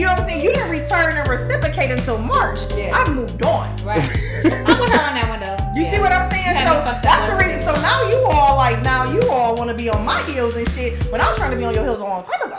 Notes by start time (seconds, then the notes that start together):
Already playing: D2 E5
0.04 closed hi-hat
0.17 kick, closed hi-hat
0.32 C#5
0.39 D5, closed hi-hat
0.53 A#1, snare, closed hi-hat
0.76 closed hi-hat
0.90 closed hi-hat
1.11 D5, closed hi-hat
1.25 B1 A3 D4 F4 B4, kick, closed hi-hat
1.62 kick, closed hi-hat
1.83 snare, closed hi-hat
1.97 F1, snare, closed hi-hat
2.33 G#3 D4 G4 C5, closed hi-hat
2.55 closed hi-hat
2.70 A#1 G#3 D4 G4 C5, closed hi-hat
2.92 closed hi-hat
3.06 kick, closed hi-hat
3.28 closed hi-hat
3.43 G#1, snare, closed hi-hat
3.64 closed hi-hat
3.78 closed hi-hat
4.00 closed hi-hat
4.14 A1, kick, closed hi-hat, maracas
4.35 high conga, maracas
4.50 B3 D4 G4 C5, closed hi-hat, maracas
4.71 closed hi-hat, high conga, maracas
4.85 E2 A5, snare, closed hi-hat, maracas
5.08 maracas
5.22 kick, closed hi-hat, low conga, maracas
5.45 G5, closed hi-hat, maracas
5.58 C2, kick, closed hi-hat, maracas
5.80 closed hi-hat, maracas
5.94 B3 D4 G4 C5, kick, closed hi-hat, maracas
6.16 F#5, closed hi-hat, high conga, maracas
6.31 F1, snare, closed hi-hat, maracas
6.53 closed hi-hat, high conga, maracas
6.66 F#5, closed hi-hat, low conga, maracas
6.89 closed hi-hat, maracas
7.03 F#1 E5, kick, closed hi-hat, maracas
7.24 closed hi-hat, high conga, maracas
7.39 A3 E4 F#4 C5, kick, closed hi-hat, maracas
7.61 E5, snare, closed hi-hat, high conga, maracas
7.75 A1, snare, closed hi-hat, maracas
7.97 closed hi-hat, maracas
8.11 D#5, closed hi-hat, low conga, maracas
8.32 kick, closed hi-hat, maracas
8.48 B1, closed hi-hat, maracas
8.71 closed hi-hat, maracas
8.84 A3 D#4 F#4 B4, kick, closed hi-hat, maracas
9.06 closed hi-hat, high conga, maracas
9.20 D#2, snare, closed hi-hat, maracas
9.44 high conga, maracas
9.57 closed hi-hat, low conga, maracas
9.79 closed hi-hat, maracas
9.91 E2 G3 D4 E4 B4, kick, closed hi-hat, crash, maracas
10.15 closed hi-hat, high conga, maracas
10.30 closed hi-hat, maracas
10.51 closed hi-hat, maracas
10.65 D2, snare, closed hi-hat, maracas
10.87 closed hi-hat, maracas
11.01 B4, kick, closed hi-hat, low conga, maracas
11.22 A4, kick, closed hi-hat, maracas
11.37 E2 G4, kick, closed hi-hat, maracas
11.60 maracas
11.74 kick, closed hi-hat, maracas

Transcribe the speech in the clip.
You know what I'm saying? You didn't return and reciprocate until March. Yeah. I moved on. Right. I'm with her on that one though. You Yeah. see what I'm saying? So me fucked up that's the reason. So times. now you all like now you all want to be on my heels and shit when I was trying to be on your heels a long time ago.